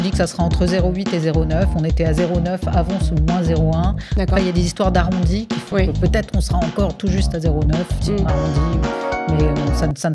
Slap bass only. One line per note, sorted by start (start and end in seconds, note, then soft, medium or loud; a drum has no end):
0.13 0.20 C#2 medium
0.41 0.48 D#2 medium
0.52 0.63 D#2 loud
0.79 0.91 D#3 medium
1.35 1.46 D#2 medium
1.52 1.59 A#1 medium
1.62 1.74 D#2 loud
2.06 2.14 A#1 medium
2.18 muted slap bass stroke soft
2.34 2.42 C#2 medium
2.62 2.70 D#2 medium
2.73 2.85 D#2 medium
3.01 3.13 D#3 medium
3.46 3.54 D#2 medium
3.57 3.69 G#1 loud
3.73 3.81 D#2 medium
3.84 3.96 G#1 medium
4.28 4.36 F#1 medium
4.40 muted slap bass stroke soft
4.57 4.65 G#1 medium
4.85 4.92 A#1 medium
4.96 5.07 G#1 loud
5.23 5.35 G#2 medium
5.79 5.91 G#1 medium
5.96 6.04 G#1 medium
6.06 6.18 C#2 loud
6.51 6.59 A#1 medium
6.63 muted slap bass stroke soft
6.79 6.87 C2 medium
7.07 7.15 C#2 medium
7.18 7.30 C#2 loud
7.46 7.58 F2 medium
7.62 7.70 G#1 medium
7.90 7.98 F#1 medium
8.02 8.13 G#1 medium
8.18 8.26 A#1 medium
8.29 8.49 D#2 loud
8.73 8.81 C#2 medium
9.12 muted slap bass stroke medium
9.29 9.37 D#2 medium
9.57 muted slap bass stroke soft
9.68 9.88 A#1 medium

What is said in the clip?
dis que ça sera entre 0,8 et 0,9. On était à 0,9 avant ce moins 0,1. Après, il y a des histoires d'arrondi qui font que peut-être on sera encore tout juste à 0,9 si on hmm. arrondit. Ou mais ça, ne